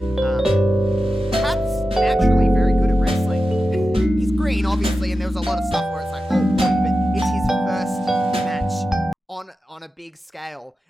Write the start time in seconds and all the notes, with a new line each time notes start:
Already playing: C2 B2 G3 D4 E4 G4 B4 D5
0.18 C5
0.39 C#5
0.45 G1 G4 B4 D5, brush sweep, snare
1.32 E5, snare, hi-hat pedal
1.91 snare
1.96 A4 C5 F#5
2.19 F#1 F#3 A3 C4, brush sweep
2.24 E4
3.07 F#2 D5, snare, hi-hat pedal
3.30 C5
3.51 A4
3.74 F#4
3.94 B1 G3 A3, brush sweep, snare
4.00 D4 D#4
4.83 snare, hi-hat pedal
5.42 snare
5.47 F5
5.71 E2 B4 D5 G5, brush sweep, snare
6.30 G3 B3 D4
6.34 F#3
6.58 D2, snare, hi-hat pedal
6.62 F#5
7.17 snare
7.22 A5
7.44 B2, brush sweep
7.49 B4 D5 G5
8.07 B4 D5 F#5
8.33 snare, hi-hat pedal
8.61 G2
8.91 E2 G5